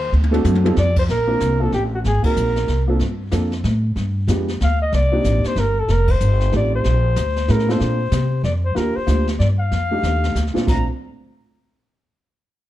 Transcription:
Already playing: D#2 C5
0.12 D2, high tom
0.23 high tom
0.31 A3 C4 D4 F#4 A4, high tom
0.44 F#2, hi-hat pedal, high tom
0.55 high tom
0.64 G3 C4 D#4 F4 A4, high tom
0.76 F2 D5, snare
0.96 C5, kick, crash
1.09 A#1 A#4, brush sweep, snare
1.27 A#3 C4 D4 F4 A#4
1.40 C2, snare, hi-hat pedal
1.60 A#3 C4 D4 F4 A4
1.72 A1 G4, snare
1.94 F#4
2.04 G#1 G#4, brush sweep, snare
2.22 A#3 C4 D#4 F#4 G#4 A#4, muted upright bass stroke, kick, crash
2.36 A#1, hi-hat pedal
2.56 snare
2.68 C2, snare
2.88 A#3 C4 D4 F4 A4
2.99 G2, brush sweep, snare
3.31 F2 A#3 C4 D4 F4 A4, snare, hi-hat pedal
3.52 snare
3.64 A2, snare
3.96 G2, brush sweep, snare
4.28 F2 G#3 B3 D4 F4 G4, snare, hi-hat pedal
4.48 snare
4.60 D2 F5, snare
4.82 D#5
4.92 C2 D5, brush sweep, snare
5.12 A#3 C4 D4 D#4 G4
5.24 A1, snare, hi-hat pedal
5.44 C5, muted upright bass stroke, snare
5.56 G1 A#4, snare
5.80 A4
5.88 F1 A#4, brush sweep, snare
6.08 C5, kick, crash
6.20 G1, hi-hat pedal
6.40 snare
6.52 A1 A3 C4 D#4 F4 G4, snare
6.57 D5
6.76 C5
6.84 A#1, brush sweep, snare
7.16 D2, snare, hi-hat pedal
7.36 snare
7.48 A2 A3 B3 C#4 E4 G#4 A#4, snare
7.59 snare
7.68 A#3 C4 D4 F4 A4 C5, snare
7.79 A#2 A#3 C4 D4 F4 A4, brush sweep, snare
8.12 C3, snare, hi-hat pedal
8.43 F2 D5, snare
8.65 C5
8.75 D#2 A#3 D4 F4 G4 A#4, brush sweep, snare
8.96 C5, muted upright bass stroke
9.07 D2 A#3 D4 F4 G4, snare, hi-hat pedal
9.27 snare
9.39 G2 D5, snare
9.60 F5
9.71 F2, brush sweep, snare
9.91 A3 D4 D#4 G4
10.03 D#2, snare, hi-hat pedal
10.24 snare
10.35 D2, snare, hi-hat pedal
10.47 snare
10.54 A#2 A3 C4 D4 F4, muted upright bass stroke, snare
10.66 A#1 A3 C4 D4 F4 A#5, kick, snare, crash

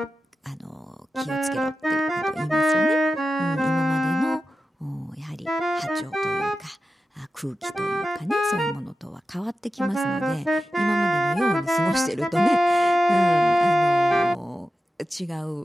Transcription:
1.15 C4 C5
1.28 C#4 C#5
1.55 C4 C5
1.83 D#4 D#5
2.09 F4 F5
2.23 G4 G5
2.36 F4 F5
2.50 D#4 D#5
3.16 C#4 C#5
3.57 C4 C5
5.46 E4 E5
5.60 F4 F5
5.81 F5
5.87 D#4 D#5
6.13 G4 G5
6.40 G#4 G#5
7.63 F4 F5
7.75 G4 G5
8.03 F4 F5
8.30 G#4 G#5
8.58 A#4 A#5
9.79 C4 C5
9.94 C#4 C#5
10.20 C4 C5
10.46 D#4 D#5
10.74 F4 F5
11.36 G4 G#5
11.40 G5
11.54 E4 E5
11.67 E4 E5
11.93 C4 C5
12.21 E4 E5
12.35 F4 F5
14.10 G4 G5

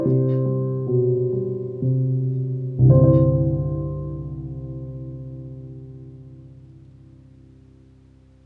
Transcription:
Already playing: E4 C5
0.05 C3
0.46 G3
0.87 B2
1.33 G3
1.82 C3
2.79 C2
2.83 G2
2.89 D3 C5
2.94 C4
2.99 E4
3.04 C5

